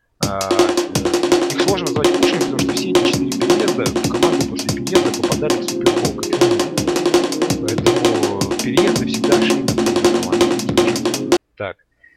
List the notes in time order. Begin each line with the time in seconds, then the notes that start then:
0.23 C#4 D#4 F4 F#4 A#4, kick, closed hi-hat
0.41 closed hi-hat
0.51 snare
0.59 snare, closed hi-hat
0.69 snare
0.77 snare, closed hi-hat
0.95 kick, closed hi-hat
1.05 snare
1.14 snare, closed hi-hat
1.23 snare
1.32 snare, closed hi-hat
1.42 snare
1.50 closed hi-hat
1.60 snare
1.68 A3 B3 C#4 D4 F#4, kick, closed hi-hat
1.87 closed hi-hat
1.96 kick
2.04 snare, closed hi-hat
2.14 snare
2.23 snare, closed hi-hat
2.33 snare
2.41 snare, closed hi-hat
2.59 kick, closed hi-hat
2.69 snare
2.77 closed hi-hat
2.95 snare, closed hi-hat
3.05 snare
3.13 G#3 A#3 C4 C#4 F4, kick, closed hi-hat
3.32 closed hi-hat
3.42 snare
3.50 snare, closed hi-hat
3.60 snare
3.68 snare, closed hi-hat
3.86 kick, closed hi-hat
3.96 snare
4.04 kick, closed hi-hat
4.14 snare
4.23 snare, closed hi-hat
4.32 snare
4.41 kick, closed hi-hat
4.58 D#4 F4 G4 G#4 C5, closed hi-hat
4.69 kick, closed hi-hat
4.87 closed hi-hat
4.95 snare, closed hi-hat
5.05 snare
5.14 closed hi-hat
5.24 snare
5.32 kick, closed hi-hat
5.50 snare, closed hi-hat
5.68 closed hi-hat
5.86 snare, closed hi-hat
5.96 snare
6.05 C#4 D#4 F4 F#4 A#4, kick, closed hi-hat
6.23 closed hi-hat
6.33 snare
6.41 snare, closed hi-hat
6.51 snare
6.60 snare, closed hi-hat
6.78 kick, closed hi-hat
6.88 snare
6.96 snare, closed hi-hat
7.06 snare
7.14 snare, closed hi-hat
7.24 snare
7.32 closed hi-hat
7.42 snare
7.50 A3 B3 C#4 D4 F#4, kick, closed hi-hat
7.68 closed hi-hat
7.78 kick
7.86 snare, closed hi-hat
7.96 snare
8.05 snare, closed hi-hat
8.15 snare
8.23 snare, closed hi-hat
8.41 kick, closed hi-hat
8.51 snare
8.59 closed hi-hat
8.77 snare, closed hi-hat
8.87 snare
8.96 G#3 A#3 C4 C#4 F4, kick, closed hi-hat
9.14 closed hi-hat
9.24 snare
9.32 snare, closed hi-hat
9.42 snare
9.50 snare, closed hi-hat
9.68 kick, closed hi-hat
9.78 snare
9.86 snare, closed hi-hat
9.96 snare
10.05 snare, closed hi-hat
10.14 snare
10.23 closed hi-hat
10.32 snare
10.41 D#4 F4 G4 G#4 C5, snare, closed hi-hat
10.51 snare
10.59 closed hi-hat
10.69 kick
10.78 snare, closed hi-hat
10.87 snare
10.96 closed hi-hat
11.05 snare
11.14 closed hi-hat
11.32 snare, closed hi-hat